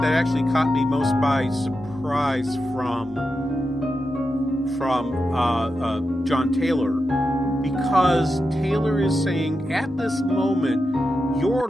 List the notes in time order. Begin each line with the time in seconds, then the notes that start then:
Already playing: A#1 A#2 F3 C4 C#4 F4 C#5 F5 A#5 C6 C#6
0.30 C4
0.64 F4 A#5
0.99 G#1 G#2 D#5 F5 G#5
1.36 F#3
1.73 C4
2.12 F4
2.47 F#4
2.83 F4
3.16 C#2 F5
3.49 D#4
3.81 C4 D#5
4.14 C#4 C#5
4.48 C4
4.80 D#4 C5
4.97 A#4
5.11 F2 G#4
5.43 D#4
5.76 C4
6.08 C#4
6.39 C4
6.74 D#4
7.09 C#2 G#5
7.42 G#3
7.73 C4 F4 F#5
8.03 D#2 F5
8.37 F#3
8.70 C#4 D#4 C#5
9.02 G#2 A#4
9.34 D#4
9.66 C4
9.97 C#4 F5
10.29 C4 D#5
10.63 D#4
10.94 C#2 A#5
11.28 D#4